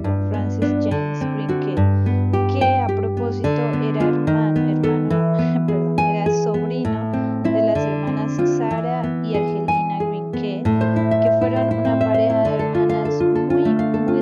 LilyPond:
\new Staff \with { instrumentName = "Nylon-string guitar" } { \time 6/8 \key g \major \tempo 4. = 68 << { r4 d'8 r4 fis'8 | r4. g''8. r8. | \key a \minor r4 f'8 r4 a'8 | r4. gis''8. r8. |
r4 e'8 r4 f'8 | r4. gis''8. r8. | r8. e''8 r4. r16 | r8. f''8 r4. r16 | } \\ { g,8 b8 b8 d8 c'8 c'8 | g,8 b8 g'4 g'8 b8 | d8 b8 b8 dis8 b8 b8 | e8 b8 gis'4 gis'8 b8 |
a,8 c'8 c'8 d8 c'8 c'8 | e8 b8 gis'4 gis'8 b8 | a,16 c''16 e'8 c''16 e'16 c''16 e'16 c'16 e''16 c''16 e'16 | d16 a'16 f'8 a'16 f'16 a'16 f'16 a16 f''16 a'16 f'16 | } >> }